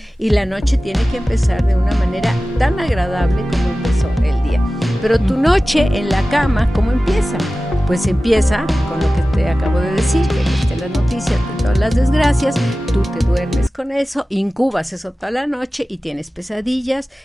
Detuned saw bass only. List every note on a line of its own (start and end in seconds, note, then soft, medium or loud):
0.30 0.45 A#1 medium
0.62 0.77 A#1 loud
0.95 1.09 A#1 medium
1.27 1.56 A#1 medium
1.59 1.88 A#1 loud
1.91 2.06 A#1 loud
2.24 2.38 A#2 medium
2.56 2.70 A#1 medium
2.88 3.03 A#1 loud
3.20 3.35 A#1 loud
3.53 3.67 A#1 medium
3.85 4.14 A#1 medium
4.17 4.46 A#1 loud
4.49 4.64 A#1 loud
4.82 4.96 A#2 medium
5.14 5.28 A#1 medium
5.46 5.61 G1 loud
5.78 5.93 G1 loud
6.11 6.25 G1 medium
6.43 6.72 G1 medium
6.75 7.04 G1 loud
7.07 7.22 G1 loud
7.40 7.54 G2 medium
7.72 7.86 G1 medium
8.04 8.19 C2 medium
8.36 8.51 C2 loud
8.69 8.83 C2 medium
9.01 9.30 C2 medium
9.34 9.62 C2 loud
9.65 9.80 C2 loud
9.98 10.27 C2 medium
10.30 10.59 C2 loud
10.63 10.77 A#1 loud
10.95 11.09 A#1 loud
11.27 11.41 A#1 medium
11.59 11.88 A#1 medium
11.91 12.20 A#1 loud
12.24 12.38 A#1 loud
12.56 12.70 A#2 medium
12.88 13.03 A#1 medium
13.21 13.35 A#1 loud
13.53 13.67 A#1 loud